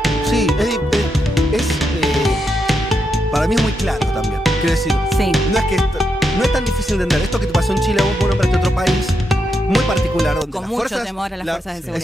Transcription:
Already playing: A4
0.05 A1 D4, snare, closed hi-hat
0.27 A1 D4, closed hi-hat
0.49 D2 F#4 B4, kick, closed hi-hat
0.60 E4
0.71 F#4, closed hi-hat
0.82 D2
0.93 D2, snare, closed hi-hat
1.04 E4
1.15 D2, kick, closed hi-hat
1.26 D4, mid tom
1.37 D2 E4, kick, snare, closed hi-hat
1.59 D2, snare, closed hi-hat
1.70 snare
1.81 D2 D4, snare, closed hi-hat
2.03 D2 D4 A4, snare, closed hi-hat
2.14 snare
2.25 A1 G4, kick, closed hi-hat, crash
2.47 A1 G4, closed hi-hat
2.69 A1, snare, closed hi-hat
2.91 A1 A4, kick, closed hi-hat
3.13 A1, closed hi-hat
3.35 A1, closed hi-hat
3.57 A1, snare, closed hi-hat
3.80 F#1, closed hi-hat
4.02 G1 G4, kick, closed hi-hat
4.24 G1, closed hi-hat
4.46 G1 B4, snare, closed hi-hat
4.68 G1, kick, closed hi-hat
4.90 G1 G4, kick, closed hi-hat
5.12 G1, kick, closed hi-hat
5.34 G1, snare, closed hi-hat
5.56 F#1 A4, closed hi-hat
5.78 E1 G4, kick, closed hi-hat
6.00 E1 G4, closed hi-hat
6.22 E1, snare, closed hi-hat
6.44 E1 B4, kick, closed hi-hat
6.66 E1, closed hi-hat
6.88 E1, closed hi-hat
7.10 E1, snare, closed hi-hat
7.32 A1, closed hi-hat
7.55 B1 A4, kick, closed hi-hat
7.77 B1, closed hi-hat
7.99 B1 B4, snare, closed hi-hat
8.21 B1, kick, closed hi-hat
8.32 mid tom
8.43 B1 F#4, kick, closed hi-hat
8.54 mid tom
8.65 B1, kick, closed hi-hat
8.87 B1, snare, closed hi-hat
9.09 G1, closed hi-hat, mid tom
9.20 mid tom
9.31 A1 G4, kick, closed hi-hat
9.53 A1, closed hi-hat
9.75 A1 C5, snare, closed hi-hat
9.97 A1, kick, closed hi-hat
10.19 A1 C5, closed hi-hat

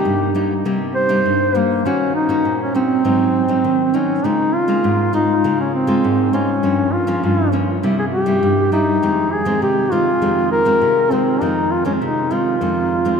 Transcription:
Already playing: G3 A#3 D#4 G4
0.05 G2
0.35 G3 A#3 D#4
0.65 C3 G3 A#3 D#4
0.95 C5
1.09 G3 A#3 D#4
1.26 G2
1.55 G3 A#3 D#4
1.85 D#3 A#3 C#4 F#4
2.15 D#4
2.29 A#3 C#4 F#4
2.45 A#2
2.62 C#4
2.74 A#3 C4 C#4 F#4
3.04 G#2 F#3 C4 D#4
3.48 F#3 C4 D#4
3.64 D#3
3.94 F#3 C4 C#4 D#4
4.24 C#3 G#3 A#3 D#4 F4
4.55 F4
4.68 G#3 A#3 F4
4.84 G#2
5.13 G#3 A#3 D#4 F4
5.44 C#3 G#3 A#3 F4
5.61 C#4
5.74 C4
5.87 G#3 A#3 F4
6.04 G#2
6.33 G#3 A#3 C#4 F4
6.63 G2 F3 A#3 C#4
6.93 F4
7.07 F3 A#3 C#4
7.23 G2 F4
7.52 F3 A#3 C#4
7.83 C3 G3 A#3 E4
7.99 G#4
8.13 G4
8.26 G3 A#3 E4
8.43 G2
8.72 G3 A#3 D#4 E4
9.02 F2 D#3 G#3 C4
9.32 G#4
9.45 D#3 G#3 C4
9.62 C3 G4
9.92 D#3 G#3 C4 F4
10.22 F2 D#3 G#3 C4
10.52 A#4
10.65 D#3 G#3 C4
10.82 C3
11.11 D#3 G#3 C4
11.41 F2 D#3 G#3 C4 D#4
11.72 F4
11.85 D#3 G#3 C4 C#4
12.02 C3 D#4
12.31 D#3 G#3 C4 F4
12.61 F2 D#3 G#3 C4
13.05 D#3 G#3 C4

